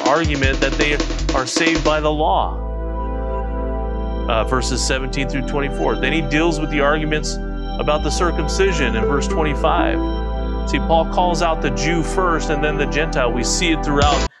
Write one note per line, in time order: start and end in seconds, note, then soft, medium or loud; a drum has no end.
0.06 snare loud
0.06 closed hi-hat medium
0.16 snare loud
0.16 closed hi-hat soft
0.16 closed hi-hat medium
0.24 kick medium
0.24 closed hi-hat medium
0.34 snare soft
0.34 closed hi-hat medium
0.43 1.17 E1 loud
0.43 kick loud
0.43 closed hi-hat medium
0.53 snare soft
0.62 snare medium
0.62 closed hi-hat medium
0.72 snare medium
0.81 snare loud
0.81 closed hi-hat medium
0.91 snare soft
1.00 snare loud
1.00 closed hi-hat medium
1.00 open hi-hat medium
1.10 snare soft
1.19 1.36 G1 loud
1.19 closed hi-hat medium
1.29 snare loud
1.29 open hi-hat medium
1.38 snare soft
1.38 closed hi-hat medium
1.48 closed hi-hat medium
1.56 snare loud
1.56 closed hi-hat medium
1.56 open hi-hat medium
1.67 snare loud
1.67 open hi-hat medium
1.75 1.93 E1 loud
1.75 snare loud
1.75 closed hi-hat medium
1.75 open hi-hat medium
1.85 snare loud
1.85 open hi-hat medium
1.94 4.94 A1 medium
1.94 14.03 G3 medium
1.94 4.94 A3 medium
1.94 4.94 C4 medium
1.94 4.94 E4 medium
1.94 4.94 G4 medium
1.94 4.94 B4 loud
1.94 14.03 G5 medium
4.96 7.96 E1 medium
4.96 7.96 E3 medium
4.96 7.96 G3 medium
4.96 7.96 B3 medium
4.96 7.96 D4 medium
4.96 7.96 G4 loud
7.98 10.98 A1 medium
7.98 10.98 A3 medium
7.98 10.98 C4 medium
7.98 10.98 E4 medium
7.98 10.98 G4 medium
7.98 10.98 B4 medium
9.03 9.08 A4 medium
9.11 9.18 A4 medium
9.30 9.53 G4 medium
9.78 10.06 E4 medium
11.00 14.00 E1 medium
11.00 14.00 E3 medium
11.00 14.00 G3 medium
11.00 14.00 B3 medium
11.00 14.00 D4 medium
11.00 14.00 G4 medium
14.02 14.27 A1 loud
14.02 14.27 A3 loud
14.02 14.27 C4 medium
14.02 14.27 E4 medium
14.02 14.27 G4 medium
14.02 14.27 B4 loud
14.02 kick loud
14.02 closed hi-hat medium
14.02 crash medium
14.12 snare soft
14.12 snare medium
14.21 closed hi-hat medium